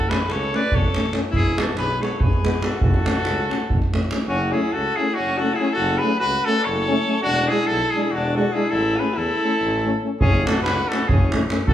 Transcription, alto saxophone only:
0, 0, Header, 1, 2, 480
1, 0, Start_track
1, 0, Key_signature, 3, "minor"
1, 0, Tempo, 423131
1, 1494, Time_signature, 7, 3, 24, 8
1, 13316, End_track
2, 0, Start_track
2, 0, Title_t, "Alto saxophone"
2, 0, Program_c, 0, 65
2, 0, Note_on_c, 0, 66, 82
2, 105, Note_on_c, 0, 68, 73
2, 122, Note_off_c, 0, 66, 0
2, 314, Note_on_c, 0, 69, 90
2, 331, Note_off_c, 0, 68, 0
2, 624, Note_on_c, 0, 71, 82
2, 641, Note_off_c, 0, 69, 0
2, 852, Note_on_c, 0, 69, 96
2, 869, Note_off_c, 0, 71, 0
2, 1300, Note_off_c, 0, 69, 0
2, 1482, Note_on_c, 0, 64, 96
2, 1796, Note_on_c, 0, 66, 76
2, 1813, Note_off_c, 0, 64, 0
2, 2002, Note_off_c, 0, 66, 0
2, 2008, Note_on_c, 0, 68, 70
2, 2294, Note_on_c, 0, 69, 67
2, 2311, Note_off_c, 0, 68, 0
2, 2532, Note_on_c, 0, 68, 88
2, 2549, Note_off_c, 0, 69, 0
2, 3007, Note_on_c, 0, 66, 74
2, 3024, Note_off_c, 0, 68, 0
2, 3196, Note_off_c, 0, 66, 0
2, 3213, Note_on_c, 0, 66, 93
2, 4418, Note_off_c, 0, 66, 0
2, 4849, Note_on_c, 0, 61, 95
2, 5128, Note_on_c, 0, 64, 79
2, 5145, Note_off_c, 0, 61, 0
2, 5368, Note_on_c, 0, 66, 91
2, 5385, Note_off_c, 0, 64, 0
2, 5640, Note_on_c, 0, 64, 75
2, 5657, Note_off_c, 0, 66, 0
2, 5856, Note_on_c, 0, 61, 105
2, 5873, Note_off_c, 0, 64, 0
2, 6096, Note_on_c, 0, 66, 93
2, 6113, Note_off_c, 0, 61, 0
2, 6286, Note_on_c, 0, 64, 80
2, 6303, Note_off_c, 0, 66, 0
2, 6512, Note_off_c, 0, 64, 0
2, 6519, Note_on_c, 0, 66, 105
2, 6789, Note_on_c, 0, 68, 88
2, 6806, Note_off_c, 0, 66, 0
2, 7017, Note_off_c, 0, 68, 0
2, 7024, Note_on_c, 0, 66, 91
2, 7280, Note_off_c, 0, 66, 0
2, 7280, Note_on_c, 0, 66, 87
2, 7465, Note_on_c, 0, 71, 68
2, 7482, Note_off_c, 0, 66, 0
2, 7488, Note_on_c, 0, 69, 118
2, 7505, Note_off_c, 0, 71, 0
2, 8190, Note_off_c, 0, 69, 0
2, 8199, Note_on_c, 0, 62, 97
2, 8497, Note_on_c, 0, 64, 85
2, 8514, Note_off_c, 0, 62, 0
2, 8731, Note_off_c, 0, 64, 0
2, 8731, Note_on_c, 0, 64, 83
2, 9031, Note_off_c, 0, 64, 0
2, 9031, Note_on_c, 0, 64, 83
2, 9249, Note_on_c, 0, 62, 93
2, 9266, Note_off_c, 0, 64, 0
2, 9479, Note_off_c, 0, 62, 0
2, 9486, Note_on_c, 0, 66, 89
2, 9693, Note_on_c, 0, 64, 82
2, 9710, Note_off_c, 0, 66, 0
2, 9861, Note_off_c, 0, 64, 0
2, 9861, Note_on_c, 0, 64, 96
2, 10169, Note_on_c, 0, 68, 85
2, 10186, Note_off_c, 0, 64, 0
2, 10370, Note_on_c, 0, 64, 84
2, 10387, Note_off_c, 0, 68, 0
2, 11356, Note_off_c, 0, 64, 0
2, 11570, Note_on_c, 0, 61, 97
2, 11844, Note_off_c, 0, 61, 0
2, 11859, Note_on_c, 0, 66, 75
2, 12066, Note_off_c, 0, 66, 0
2, 12075, Note_on_c, 0, 66, 88
2, 12350, Note_off_c, 0, 66, 0
2, 12350, Note_on_c, 0, 66, 72
2, 12568, Note_on_c, 0, 61, 78
2, 12585, Note_off_c, 0, 66, 0
2, 12833, Note_off_c, 0, 61, 0
2, 13252, Note_on_c, 0, 66, 92
2, 13316, Note_off_c, 0, 66, 0
2, 13316, End_track
0, 0, End_of_file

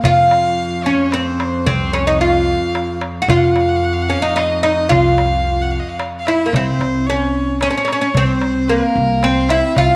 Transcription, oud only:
0, 0, Header, 1, 2, 480
1, 0, Start_track
1, 0, Tempo, 541028
1, 28, Time_signature, 3, 2, 24, 8
1, 8828, End_track
2, 0, Start_track
2, 0, Title_t, "Oud"
2, 0, Program_c, 0, 24
2, 43, Note_on_c, 0, 65, 102
2, 759, Note_off_c, 0, 65, 0
2, 763, Note_on_c, 0, 61, 82
2, 1003, Note_off_c, 0, 61, 0
2, 1007, Note_on_c, 0, 60, 80
2, 1466, Note_off_c, 0, 60, 0
2, 1477, Note_on_c, 0, 60, 88
2, 1712, Note_off_c, 0, 60, 0
2, 1715, Note_on_c, 0, 61, 76
2, 1834, Note_off_c, 0, 61, 0
2, 1838, Note_on_c, 0, 63, 80
2, 1956, Note_off_c, 0, 63, 0
2, 1960, Note_on_c, 0, 65, 72
2, 2640, Note_off_c, 0, 65, 0
2, 2855, Note_on_c, 0, 66, 74
2, 2914, Note_off_c, 0, 66, 0
2, 2924, Note_on_c, 0, 65, 98
2, 3630, Note_off_c, 0, 65, 0
2, 3634, Note_on_c, 0, 61, 73
2, 3741, Note_off_c, 0, 61, 0
2, 3744, Note_on_c, 0, 63, 78
2, 3856, Note_off_c, 0, 63, 0
2, 3866, Note_on_c, 0, 63, 78
2, 4097, Note_off_c, 0, 63, 0
2, 4108, Note_on_c, 0, 63, 82
2, 4337, Note_off_c, 0, 63, 0
2, 4340, Note_on_c, 0, 65, 90
2, 5269, Note_off_c, 0, 65, 0
2, 5572, Note_on_c, 0, 64, 83
2, 5730, Note_on_c, 0, 58, 56
2, 5743, Note_off_c, 0, 64, 0
2, 5790, Note_off_c, 0, 58, 0
2, 5818, Note_on_c, 0, 60, 83
2, 6250, Note_off_c, 0, 60, 0
2, 6295, Note_on_c, 0, 61, 74
2, 6754, Note_off_c, 0, 61, 0
2, 6764, Note_on_c, 0, 61, 81
2, 6824, Note_off_c, 0, 61, 0
2, 6836, Note_on_c, 0, 61, 57
2, 6887, Note_off_c, 0, 61, 0
2, 6898, Note_on_c, 0, 61, 61
2, 6951, Note_off_c, 0, 61, 0
2, 6962, Note_on_c, 0, 61, 54
2, 7020, Note_off_c, 0, 61, 0
2, 7031, Note_on_c, 0, 61, 67
2, 7090, Note_off_c, 0, 61, 0
2, 7110, Note_on_c, 0, 61, 65
2, 7163, Note_off_c, 0, 61, 0
2, 7248, Note_on_c, 0, 60, 93
2, 7710, Note_off_c, 0, 60, 0
2, 7714, Note_on_c, 0, 58, 74
2, 8196, Note_on_c, 0, 60, 86
2, 8204, Note_off_c, 0, 58, 0
2, 8427, Note_off_c, 0, 60, 0
2, 8430, Note_on_c, 0, 64, 91
2, 8672, Note_off_c, 0, 64, 0
2, 8676, Note_on_c, 0, 65, 100
2, 8828, Note_off_c, 0, 65, 0
2, 8828, End_track
0, 0, End_of_file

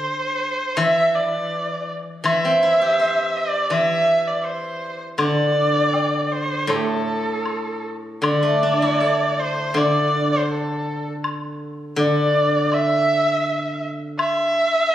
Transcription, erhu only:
0, 0, Header, 1, 2, 480
1, 0, Start_track
1, 0, Tempo, 736196
1, 1472, Time_signature, 4, 2, 24, 8
1, 3386, Tempo, 760456
1, 6746, Tempo, 733496
1, 9646, End_track
2, 0, Start_track
2, 0, Title_t, "Erhu"
2, 0, Program_c, 0, 110
2, 0, Note_on_c, 0, 72, 78
2, 502, Note_on_c, 0, 76, 99
2, 512, Note_off_c, 0, 72, 0
2, 751, Note_on_c, 0, 74, 79
2, 760, Note_off_c, 0, 76, 0
2, 1231, Note_off_c, 0, 74, 0
2, 1475, Note_on_c, 0, 76, 104
2, 2196, Note_on_c, 0, 74, 97
2, 2206, Note_off_c, 0, 76, 0
2, 2431, Note_on_c, 0, 76, 103
2, 2441, Note_off_c, 0, 74, 0
2, 2789, Note_on_c, 0, 74, 86
2, 2799, Note_off_c, 0, 76, 0
2, 2901, Note_on_c, 0, 72, 80
2, 2911, Note_off_c, 0, 74, 0
2, 3264, Note_off_c, 0, 72, 0
2, 3389, Note_on_c, 0, 74, 93
2, 4050, Note_off_c, 0, 74, 0
2, 4050, Note_on_c, 0, 74, 60
2, 4096, Note_on_c, 0, 72, 75
2, 4105, Note_off_c, 0, 74, 0
2, 4335, Note_on_c, 0, 69, 64
2, 4344, Note_off_c, 0, 72, 0
2, 4370, Note_on_c, 0, 67, 54
2, 4380, Note_off_c, 0, 69, 0
2, 4426, Note_on_c, 0, 69, 64
2, 4435, Note_off_c, 0, 67, 0
2, 5063, Note_off_c, 0, 69, 0
2, 5308, Note_on_c, 0, 74, 89
2, 6040, Note_on_c, 0, 72, 82
2, 6049, Note_off_c, 0, 74, 0
2, 6276, Note_on_c, 0, 74, 90
2, 6286, Note_off_c, 0, 72, 0
2, 6626, Note_on_c, 0, 72, 79
2, 6636, Note_off_c, 0, 74, 0
2, 6697, Note_off_c, 0, 72, 0
2, 6697, Note_on_c, 0, 72, 48
2, 6743, Note_on_c, 0, 69, 61
2, 6753, Note_off_c, 0, 72, 0
2, 7109, Note_off_c, 0, 69, 0
2, 7706, Note_on_c, 0, 74, 88
2, 8195, Note_on_c, 0, 76, 105
2, 8205, Note_off_c, 0, 74, 0
2, 8911, Note_off_c, 0, 76, 0
2, 9149, Note_on_c, 0, 76, 103
2, 9646, Note_off_c, 0, 76, 0
2, 9646, End_track
0, 0, End_of_file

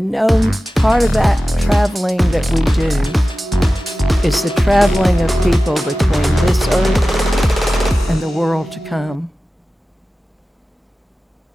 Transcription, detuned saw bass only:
0, 0, Header, 1, 2, 480
1, 0, Start_track
1, 0, Key_signature, 1, "minor"
1, 0, Tempo, 476190
1, 291, Time_signature, 4, 2, 24, 8
1, 9224, End_track
2, 0, Start_track
2, 0, Title_t, "Detuned saw bass"
2, 0, Program_c, 0, 39
2, 291, Note_on_c, 0, 28, 90
2, 404, Note_off_c, 0, 28, 0
2, 424, Note_on_c, 0, 31, 90
2, 514, Note_off_c, 0, 31, 0
2, 770, Note_on_c, 0, 28, 90
2, 1234, Note_off_c, 0, 28, 0
2, 1251, Note_on_c, 0, 28, 95
2, 1714, Note_off_c, 0, 28, 0
2, 2211, Note_on_c, 0, 30, 98
2, 2434, Note_off_c, 0, 30, 0
2, 2451, Note_on_c, 0, 28, 96
2, 2804, Note_off_c, 0, 28, 0
2, 2825, Note_on_c, 0, 28, 101
2, 3044, Note_off_c, 0, 28, 0
2, 3545, Note_on_c, 0, 30, 94
2, 3764, Note_off_c, 0, 30, 0
2, 4025, Note_on_c, 0, 30, 95
2, 4114, Note_off_c, 0, 30, 0
2, 4131, Note_on_c, 0, 28, 98
2, 4243, Note_off_c, 0, 28, 0
2, 4264, Note_on_c, 0, 31, 95
2, 4354, Note_off_c, 0, 31, 0
2, 4611, Note_on_c, 0, 28, 93
2, 5074, Note_off_c, 0, 28, 0
2, 5091, Note_on_c, 0, 28, 100
2, 5554, Note_off_c, 0, 28, 0
2, 6051, Note_on_c, 0, 30, 97
2, 6274, Note_off_c, 0, 30, 0
2, 6291, Note_on_c, 0, 28, 98
2, 6643, Note_off_c, 0, 28, 0
2, 6665, Note_on_c, 0, 28, 107
2, 6884, Note_off_c, 0, 28, 0
2, 6905, Note_on_c, 0, 28, 98
2, 7124, Note_off_c, 0, 28, 0
2, 7145, Note_on_c, 0, 28, 96
2, 7364, Note_off_c, 0, 28, 0
2, 7384, Note_on_c, 0, 28, 97
2, 7714, Note_off_c, 0, 28, 0
2, 7731, Note_on_c, 0, 28, 100
2, 7954, Note_off_c, 0, 28, 0
2, 7971, Note_on_c, 0, 28, 100
2, 8194, Note_off_c, 0, 28, 0
2, 9224, End_track
0, 0, End_of_file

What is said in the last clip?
no, part of that traveling that we do is the traveling of people between this earth and the world to come.